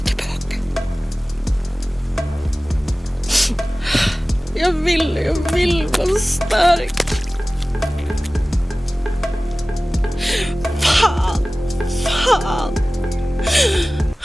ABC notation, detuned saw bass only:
X:1
M:4/4
L:1/8
Q:"Swing 16ths" 1/4=170
K:Cm
V:1 name="Detuned saw bass" clef=bass
F,,,4- F,,, E,,,3 | F,,,4 D,,4 | F,,,4- F,,, E,,,3 | F,,,4 D,,4 |
F,,,4- F,,, E,,,3 | F,,,4 D,,4 | F,,,4- F,,, E,,,3 | F,,,4 D,,4 |
F,,,4- F,,, E,,,3 | F,,,4 D,,4 |]